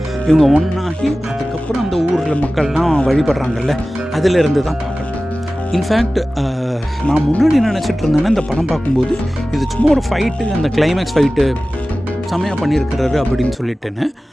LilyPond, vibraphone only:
\new Staff \with { instrumentName = "Vibraphone" } { \time 4/4 \key f \minor \tempo 4 = 177 ees''2. r8 f''8~ | f''8 r8 g''4 f''4 r8 e''8~ | e''2.~ e''8 ees''8~ | ees''4 g''8 f''2~ f''8~ |
f''2. r4 | bes''4 aes''4 f''4 ees''8 des''8~ | des''8 r2. r8 | bes''4 aes''4 f''8 g''4 aes''8 |
ges''8 bes''2 r4. | bes''4 aes''4 f''4 ees''8 des''8 | }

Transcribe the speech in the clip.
இவங்க ஒன்றாகி அதுக்கப்புறம் அந்த ஊரில் மக்கள்லாம் வழிபடுறாங்கல்ல அதிலிருந்து தான் பார்க்குறோம் இன்ஃபேக்ட் நான் முன்னாடி நினச்சிட்டு இருந்தேன்னா இந்த படம் பார்க்கும்போது இது சும்மா ஒரு ஃபைட்டு அந்த கிளைமேக்ஸ் ஃபைட்டு செம்மையாக பண்ணியிருக்கிறாரு அப்படின்னு சொல்லிட்டுன்னு.